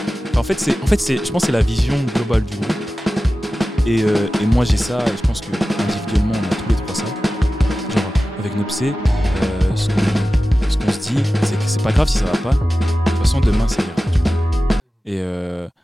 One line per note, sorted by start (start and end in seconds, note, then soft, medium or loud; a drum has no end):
0.00 0.32 B3 loud
0.00 0.32 D#4 medium
0.00 0.32 F#4 medium
0.00 0.32 A#4 loud
0.00 riser medium
0.07 snare medium
0.07 closed hi-hat soft
0.07 closed hi-hat medium
0.15 closed hi-hat medium
0.25 snare soft
0.34 0.86 B3 loud
0.34 0.86 E4 medium
0.34 0.86 F#4 medium
0.34 0.86 G#4 loud
0.34 kick loud
0.34 closed hi-hat medium
0.51 snare soft
0.51 closed hi-hat medium
0.61 snare soft
0.70 snare loud
0.70 closed hi-hat medium
0.80 snare soft
0.87 1.77 B3 medium
0.87 1.77 E4 medium
0.87 1.77 F#4 medium
0.87 1.77 G#4 loud
0.87 kick medium
0.87 closed hi-hat medium
1.06 closed hi-hat medium
1.16 snare soft
1.24 closed hi-hat medium
1.34 closed hi-hat soft
1.43 snare loud
1.43 closed hi-hat medium
1.53 closed hi-hat soft
1.61 kick loud
1.61 closed hi-hat medium
1.70 closed hi-hat soft
1.78 kick loud
1.78 closed hi-hat medium
1.78 open hi-hat medium
1.89 snare medium
1.97 closed hi-hat medium
2.07 snare soft
2.15 snare loud
2.15 closed hi-hat medium
2.33 3.04 B3 loud
2.33 3.04 E4 medium
2.33 3.04 F#4 medium
2.33 3.04 G#4 loud
2.33 kick medium
2.33 closed hi-hat medium
2.52 closed hi-hat medium
2.62 snare medium
2.69 snare loud
2.69 closed hi-hat medium
2.80 snare soft
2.87 closed hi-hat medium
2.98 snare loud
2.98 closed hi-hat medium
3.06 snare loud
3.06 closed hi-hat medium
3.16 snare loud
3.16 closed hi-hat medium
3.24 3.77 A#3 loud
3.24 3.77 C#4 medium
3.24 3.77 E4 medium
3.24 3.77 G#4 loud
3.24 kick loud
3.24 closed hi-hat medium
3.43 snare soft
3.43 closed hi-hat medium
3.53 snare soft
3.61 snare loud
3.61 closed hi-hat medium
3.71 snare soft
3.78 4.68 A#3 medium
3.78 4.68 C#4 medium
3.78 4.68 E4 medium
3.78 4.68 G#4 medium
3.78 kick loud
3.78 closed hi-hat medium
3.97 closed hi-hat medium
4.06 snare soft
4.15 snare loud
4.15 closed hi-hat medium
4.25 closed hi-hat soft
4.33 snare loud
4.33 closed hi-hat medium
4.43 closed hi-hat soft
4.52 kick loud
4.52 closed hi-hat medium
4.61 closed hi-hat soft
4.70 kick loud
4.70 closed hi-hat medium
4.70 open hi-hat medium
4.80 snare medium
4.88 closed hi-hat medium
4.98 snare soft
5.06 snare loud
5.06 closed hi-hat medium
5.24 6.13 A#3 loud
5.24 6.13 C#4 medium
5.24 6.13 E4 medium
5.24 6.13 G#4 loud
5.24 kick medium
5.24 closed hi-hat medium
5.42 closed hi-hat medium
5.53 snare medium
5.61 snare loud
5.61 closed hi-hat medium
5.70 snare loud
5.70 closed hi-hat medium
5.70 closed hi-hat soft
5.79 snare loud
5.79 closed hi-hat medium
5.88 snare loud
5.88 closed hi-hat medium
5.88 closed hi-hat soft
5.96 closed hi-hat medium
6.07 snare soft
6.15 6.68 B3 loud
6.15 6.68 D#4 medium
6.15 6.68 E4 medium
6.15 6.68 G#4 loud
6.15 kick loud
6.15 closed hi-hat medium
6.15 closed hi-hat loud
6.33 snare soft
6.33 closed hi-hat medium
6.42 snare soft
6.51 snare loud
6.51 closed hi-hat medium
6.61 snare soft
6.70 7.59 B3 medium
6.70 7.59 D#4 medium
6.70 7.59 E4 medium
6.70 7.59 G#4 loud
6.70 kick loud
6.70 closed hi-hat medium
6.88 closed hi-hat medium
6.98 snare soft
7.06 closed hi-hat medium
7.16 closed hi-hat soft
7.24 snare loud
7.24 closed hi-hat medium
7.34 closed hi-hat soft
7.42 kick loud
7.42 closed hi-hat medium
7.52 closed hi-hat soft
7.60 kick loud
7.60 closed hi-hat medium
7.60 open hi-hat medium
7.70 snare medium
7.79 closed hi-hat medium
7.89 snare soft
7.97 snare loud
7.97 closed hi-hat medium
8.15 9.04 B3 loud
8.15 9.04 D#4 loud
8.15 9.04 E4 loud
8.15 9.04 G#4 loud
8.15 kick medium
8.15 snare loud
8.15 closed hi-hat medium
9.05 9.32 G#1 loud
9.05 9.59 B3 loud
9.05 9.59 D#4 medium
9.05 9.59 F#4 medium
9.05 9.59 A#4 loud
9.05 kick loud
9.05 closed hi-hat medium
9.05 crash medium
9.05 sub drop medium
9.24 snare soft
9.24 closed hi-hat medium
9.35 snare soft
9.42 snare loud
9.42 closed hi-hat medium
9.61 10.50 B3 medium
9.61 10.50 D#4 medium
9.61 10.50 F#4 medium
9.61 10.50 A#4 loud
9.61 kick medium
9.61 closed hi-hat medium
9.70 10.50 G#2 medium
9.79 closed hi-hat medium
9.88 snare soft
9.97 snare medium
9.97 closed hi-hat medium
10.02 snare medium
10.02 closed hi-hat medium
10.06 snare loud
10.06 closed hi-hat medium
10.15 snare loud
10.15 closed hi-hat medium
10.25 closed hi-hat soft
10.33 kick medium
10.33 closed hi-hat medium
10.43 closed hi-hat soft
10.52 10.78 G#1 loud
10.52 kick loud
10.52 open hi-hat medium
10.61 snare medium
10.70 closed hi-hat medium
10.80 snare soft
10.88 snare loud
10.88 closed hi-hat medium
11.06 11.95 B3 loud
11.06 11.95 D#4 medium
11.06 11.95 F#4 loud
11.06 11.95 A#4 loud
11.06 snare soft
11.06 closed hi-hat medium
11.16 11.96 G#2 medium
11.16 snare soft
11.24 closed hi-hat medium
11.34 snare medium
11.42 snare loud
11.42 closed hi-hat medium
11.52 snare medium
11.60 closed hi-hat medium
11.79 closed hi-hat medium
11.89 snare soft
11.96 12.23 E1 loud
11.96 12.50 B3 loud
11.96 12.50 E4 medium
11.96 12.50 F#4 medium
11.96 12.50 G#4 loud
11.96 kick loud
11.96 closed hi-hat medium
12.15 snare soft
12.15 closed hi-hat medium
12.25 snare soft
12.33 snare loud
12.33 closed hi-hat medium
12.52 13.41 B3 medium
12.52 13.41 E4 medium
12.52 13.41 F#4 medium
12.52 13.41 G#4 medium
12.52 kick loud
12.52 closed hi-hat medium
12.61 13.41 E2 medium
12.70 closed hi-hat medium
12.80 snare soft
12.88 closed hi-hat medium
13.06 snare loud
13.06 closed hi-hat medium
13.15 closed hi-hat soft
13.24 kick loud
13.24 closed hi-hat medium
13.34 closed hi-hat soft
13.42 13.69 E1 loud
13.42 kick loud
13.42 open hi-hat medium
13.52 snare medium
13.60 closed hi-hat medium
13.71 snare soft
13.79 snare loud
13.79 closed hi-hat medium
13.97 14.68 B3 loud
13.97 14.68 E4 medium
13.97 14.68 F#4 medium
13.97 14.68 G#4 loud
13.97 snare loud
13.97 closed hi-hat medium
14.07 14.53 E2 medium
14.07 closed hi-hat soft
14.15 kick medium
14.15 closed hi-hat medium
14.25 snare loud
14.25 closed hi-hat medium
14.52 14.80 E1 medium
14.52 closed hi-hat medium
14.70 snare loud
14.70 closed hi-hat medium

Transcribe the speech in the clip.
enfin, en fait, c'est, en fait, c'est, je pense, que c'est la vision globale du groupe. Et, euh, et moi, j'ai ça, et je pense que individuellement, on a tous les trois ça. Genre, avec Nopsé, euh, ce qu'on, ce qu'on se dit, c'est que c'est pas grave si ça va pas. De toute façon, demain, ça ira, tu vois. Et, euh,